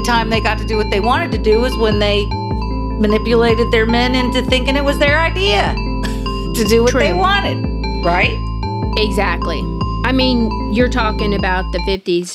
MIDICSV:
0, 0, Header, 1, 4, 480
1, 0, Start_track
1, 0, Key_signature, 0, "minor"
1, 0, Tempo, 394737
1, 410, Time_signature, 4, 2, 24, 8
1, 14531, End_track
2, 0, Start_track
2, 0, Title_t, "Synth bell"
2, 0, Program_c, 0, 98
2, 0, Note_on_c, 0, 84, 97
2, 383, Note_off_c, 0, 84, 0
2, 410, Note_on_c, 0, 84, 118
2, 861, Note_off_c, 0, 84, 0
2, 889, Note_on_c, 0, 81, 92
2, 1234, Note_off_c, 0, 81, 0
2, 1259, Note_on_c, 0, 83, 86
2, 1815, Note_off_c, 0, 83, 0
2, 1848, Note_on_c, 0, 81, 89
2, 2047, Note_off_c, 0, 81, 0
2, 2090, Note_on_c, 0, 84, 86
2, 2288, Note_off_c, 0, 84, 0
2, 2329, Note_on_c, 0, 84, 93
2, 2780, Note_off_c, 0, 84, 0
2, 2812, Note_on_c, 0, 81, 80
2, 3156, Note_off_c, 0, 81, 0
2, 3181, Note_on_c, 0, 83, 79
2, 3736, Note_off_c, 0, 83, 0
2, 3769, Note_on_c, 0, 84, 93
2, 4220, Note_off_c, 0, 84, 0
2, 4247, Note_on_c, 0, 84, 115
2, 4699, Note_off_c, 0, 84, 0
2, 4732, Note_on_c, 0, 81, 101
2, 5076, Note_off_c, 0, 81, 0
2, 5096, Note_on_c, 0, 83, 86
2, 5654, Note_off_c, 0, 83, 0
2, 5687, Note_on_c, 0, 81, 85
2, 5886, Note_off_c, 0, 81, 0
2, 5931, Note_on_c, 0, 84, 81
2, 6128, Note_off_c, 0, 84, 0
2, 6171, Note_on_c, 0, 84, 93
2, 6621, Note_off_c, 0, 84, 0
2, 6650, Note_on_c, 0, 81, 84
2, 6995, Note_off_c, 0, 81, 0
2, 7016, Note_on_c, 0, 83, 78
2, 7573, Note_off_c, 0, 83, 0
2, 7611, Note_on_c, 0, 84, 92
2, 8061, Note_off_c, 0, 84, 0
2, 8091, Note_on_c, 0, 84, 116
2, 8541, Note_off_c, 0, 84, 0
2, 8569, Note_on_c, 0, 81, 94
2, 8914, Note_off_c, 0, 81, 0
2, 8936, Note_on_c, 0, 83, 92
2, 9494, Note_off_c, 0, 83, 0
2, 9528, Note_on_c, 0, 81, 88
2, 9727, Note_off_c, 0, 81, 0
2, 9768, Note_on_c, 0, 84, 88
2, 9967, Note_off_c, 0, 84, 0
2, 10007, Note_on_c, 0, 84, 91
2, 10460, Note_off_c, 0, 84, 0
2, 10491, Note_on_c, 0, 81, 85
2, 10835, Note_off_c, 0, 81, 0
2, 10856, Note_on_c, 0, 83, 81
2, 11414, Note_off_c, 0, 83, 0
2, 11450, Note_on_c, 0, 84, 93
2, 11901, Note_off_c, 0, 84, 0
2, 11926, Note_on_c, 0, 84, 119
2, 12379, Note_off_c, 0, 84, 0
2, 12411, Note_on_c, 0, 81, 96
2, 12755, Note_off_c, 0, 81, 0
2, 12779, Note_on_c, 0, 83, 85
2, 13335, Note_off_c, 0, 83, 0
2, 13369, Note_on_c, 0, 81, 87
2, 13568, Note_off_c, 0, 81, 0
2, 13612, Note_on_c, 0, 84, 86
2, 13809, Note_off_c, 0, 84, 0
2, 13852, Note_on_c, 0, 84, 89
2, 14302, Note_off_c, 0, 84, 0
2, 14331, Note_on_c, 0, 81, 81
2, 14531, Note_off_c, 0, 81, 0
2, 14531, End_track
3, 0, Start_track
3, 0, Title_t, "Synth keys"
3, 0, Program_c, 1, 88
3, 0, Control_c, 1, 64, 127
3, 0, Note_on_c, 1, 45, 99
3, 0, Note_on_c, 1, 55, 98
3, 0, Note_on_c, 1, 57, 89
3, 0, Note_on_c, 1, 60, 97
3, 172, Note_on_c, 1, 52, 80
3, 410, Note_off_c, 1, 45, 0
3, 410, Note_on_c, 1, 45, 94
3, 649, Note_off_c, 1, 60, 0
3, 873, Note_off_c, 1, 55, 0
3, 888, Note_on_c, 1, 55, 87
3, 889, Note_off_c, 1, 57, 0
3, 1128, Note_on_c, 1, 57, 87
3, 1366, Note_on_c, 1, 60, 96
3, 1371, Note_off_c, 1, 52, 0
3, 1592, Note_off_c, 1, 57, 0
3, 1607, Note_on_c, 1, 57, 90
3, 1609, Note_off_c, 1, 45, 0
3, 1833, Note_off_c, 1, 55, 0
3, 1848, Note_on_c, 1, 55, 90
3, 2090, Note_on_c, 1, 52, 79
3, 2328, Note_off_c, 1, 57, 0
3, 2328, Note_off_c, 1, 60, 0
3, 2329, Note_off_c, 1, 55, 0
3, 2329, Note_on_c, 1, 45, 100
3, 2330, Note_off_c, 1, 52, 0
3, 2344, Control_c, 1, 64, 0
3, 2570, Control_c, 1, 64, 127
3, 2809, Note_on_c, 1, 55, 93
3, 3051, Note_on_c, 1, 57, 88
3, 3290, Note_on_c, 1, 60, 96
3, 3516, Note_off_c, 1, 57, 0
3, 3529, Note_off_c, 1, 45, 0
3, 3530, Note_on_c, 1, 57, 86
3, 3755, Note_off_c, 1, 55, 0
3, 3770, Note_on_c, 1, 55, 89
3, 4011, Note_on_c, 1, 52, 82
3, 4246, Note_on_c, 1, 45, 94
3, 4490, Note_off_c, 1, 60, 0
3, 4713, Note_off_c, 1, 55, 0
3, 4727, Note_on_c, 1, 55, 91
3, 4730, Note_off_c, 1, 57, 0
3, 4967, Note_on_c, 1, 57, 84
3, 5208, Note_on_c, 1, 60, 104
3, 5210, Note_off_c, 1, 52, 0
3, 5434, Note_off_c, 1, 57, 0
3, 5448, Note_off_c, 1, 45, 0
3, 5448, Note_on_c, 1, 57, 79
3, 5674, Note_off_c, 1, 55, 0
3, 5688, Note_on_c, 1, 55, 84
3, 5932, Note_on_c, 1, 52, 87
3, 6168, Note_on_c, 1, 45, 99
3, 6169, Note_off_c, 1, 55, 0
3, 6169, Note_off_c, 1, 57, 0
3, 6169, Note_off_c, 1, 60, 0
3, 6171, Note_off_c, 1, 52, 0
3, 6185, Control_c, 1, 64, 0
3, 6387, Control_c, 1, 64, 127
3, 6650, Note_on_c, 1, 55, 93
3, 6890, Note_on_c, 1, 57, 84
3, 7128, Note_on_c, 1, 60, 95
3, 7354, Note_off_c, 1, 57, 0
3, 7368, Note_off_c, 1, 45, 0
3, 7369, Note_on_c, 1, 57, 88
3, 7592, Note_off_c, 1, 55, 0
3, 7606, Note_on_c, 1, 55, 95
3, 7851, Note_on_c, 1, 52, 80
3, 8088, Note_on_c, 1, 45, 94
3, 8329, Note_off_c, 1, 60, 0
3, 8552, Note_off_c, 1, 55, 0
3, 8567, Note_on_c, 1, 55, 89
3, 8569, Note_off_c, 1, 57, 0
3, 8808, Note_on_c, 1, 57, 87
3, 9048, Note_on_c, 1, 60, 93
3, 9050, Note_off_c, 1, 52, 0
3, 9271, Note_off_c, 1, 57, 0
3, 9286, Note_on_c, 1, 57, 90
3, 9289, Note_off_c, 1, 45, 0
3, 9512, Note_off_c, 1, 55, 0
3, 9527, Note_on_c, 1, 55, 89
3, 9772, Note_on_c, 1, 52, 81
3, 10008, Note_off_c, 1, 55, 0
3, 10008, Note_off_c, 1, 57, 0
3, 10008, Note_on_c, 1, 45, 98
3, 10009, Note_off_c, 1, 60, 0
3, 10011, Note_off_c, 1, 52, 0
3, 10026, Control_c, 1, 64, 0
3, 10254, Control_c, 1, 64, 127
3, 10491, Note_on_c, 1, 55, 92
3, 10733, Note_on_c, 1, 57, 89
3, 10972, Note_on_c, 1, 60, 95
3, 11195, Note_off_c, 1, 57, 0
3, 11209, Note_off_c, 1, 45, 0
3, 11210, Note_on_c, 1, 57, 83
3, 11437, Note_off_c, 1, 55, 0
3, 11451, Note_on_c, 1, 55, 91
3, 11692, Note_on_c, 1, 52, 80
3, 11929, Note_on_c, 1, 45, 97
3, 12171, Note_off_c, 1, 60, 0
3, 12395, Note_off_c, 1, 55, 0
3, 12409, Note_on_c, 1, 55, 96
3, 12410, Note_off_c, 1, 57, 0
3, 12649, Note_on_c, 1, 57, 85
3, 12891, Note_off_c, 1, 52, 0
3, 12891, Note_on_c, 1, 60, 103
3, 13116, Note_off_c, 1, 57, 0
3, 13129, Note_off_c, 1, 45, 0
3, 13131, Note_on_c, 1, 57, 79
3, 13357, Note_off_c, 1, 55, 0
3, 13371, Note_on_c, 1, 55, 87
3, 13613, Note_on_c, 1, 52, 84
3, 13850, Note_off_c, 1, 55, 0
3, 13850, Note_off_c, 1, 57, 0
3, 13850, Note_off_c, 1, 60, 0
3, 13851, Note_off_c, 1, 52, 0
3, 13866, Control_c, 1, 64, 0
3, 14083, Control_c, 1, 64, 127
3, 14531, End_track
4, 0, Start_track
4, 0, Title_t, "808-style bass"
4, 0, Program_c, 2, 38
4, 0, Note_on_c, 2, 31, 108
4, 362, Note_off_c, 2, 31, 0
4, 409, Note_on_c, 2, 33, 106
4, 1369, Note_on_c, 2, 45, 99
4, 1388, Note_off_c, 2, 33, 0
4, 1597, Note_off_c, 2, 45, 0
4, 1609, Note_on_c, 2, 33, 111
4, 2301, Note_off_c, 2, 33, 0
4, 2329, Note_on_c, 2, 33, 109
4, 2808, Note_on_c, 2, 45, 104
4, 2827, Note_off_c, 2, 33, 0
4, 3037, Note_off_c, 2, 45, 0
4, 3049, Note_on_c, 2, 33, 106
4, 4201, Note_off_c, 2, 33, 0
4, 4249, Note_on_c, 2, 33, 115
4, 5401, Note_off_c, 2, 33, 0
4, 5449, Note_on_c, 2, 33, 107
4, 6140, Note_off_c, 2, 33, 0
4, 6169, Note_on_c, 2, 33, 114
4, 6861, Note_off_c, 2, 33, 0
4, 6889, Note_on_c, 2, 31, 107
4, 8041, Note_off_c, 2, 31, 0
4, 8090, Note_on_c, 2, 33, 109
4, 9051, Note_on_c, 2, 45, 100
4, 9069, Note_off_c, 2, 33, 0
4, 9278, Note_off_c, 2, 45, 0
4, 9291, Note_on_c, 2, 33, 110
4, 9982, Note_off_c, 2, 33, 0
4, 10010, Note_on_c, 2, 33, 111
4, 10491, Note_on_c, 2, 45, 104
4, 10509, Note_off_c, 2, 33, 0
4, 10718, Note_off_c, 2, 45, 0
4, 10730, Note_on_c, 2, 33, 108
4, 11882, Note_off_c, 2, 33, 0
4, 11930, Note_on_c, 2, 33, 110
4, 13082, Note_off_c, 2, 33, 0
4, 13129, Note_on_c, 2, 33, 108
4, 13820, Note_off_c, 2, 33, 0
4, 13850, Note_on_c, 2, 33, 110
4, 14531, Note_off_c, 2, 33, 0
4, 14531, End_track
0, 0, End_of_file